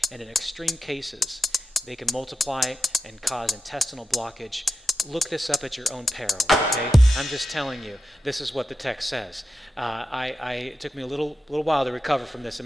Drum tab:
CC |----------------|----------------|----------------|----------------|
HH |x--x--x----x-xx-|x--x--x-x-xx--x-|x--x--x----x-xx-|x--x--x-x-xx--x-|
CP |----------------|----------------|----------------|------------x---|
BD |----------------|----------------|----------------|----------------|

CC |x---------------|----------------|
HH |----------------|----------------|
CP |----------------|----------------|
BD |o---------------|----------------|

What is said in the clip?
And in extreme cases, they can multiply and cause intestinal blockage, look this up at your own peril, okay? I'm just telling you, this is what the text says. Uh, I, I, it took me a little, little while to recover from this in